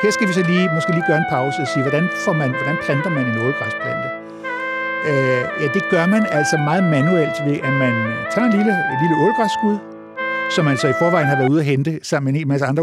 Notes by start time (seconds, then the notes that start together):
Already playing: A2 E3 C5
0.35 D5
0.58 E5
1.00 G5
1.23 F#5
1.66 E5
1.87 D5
2.30 D5
2.52 C5
2.80 D5
2.92 C5
3.00 B4
3.08 C5
3.16 D5
3.80 E5
4.44 C5
4.49 B4
4.59 C5
5.07 A2 E3 C5
5.43 E5
5.50 D5
6.15 E5
6.35 G5
6.57 F#5
6.79 E5
7.00 E5
7.62 C5
8.06 D5
8.26 E5
8.57 F#5
8.68 G5
8.89 A5
10.17 A2 E3 C5
10.59 D5
10.79 E5
11.23 G5
11.41 F#5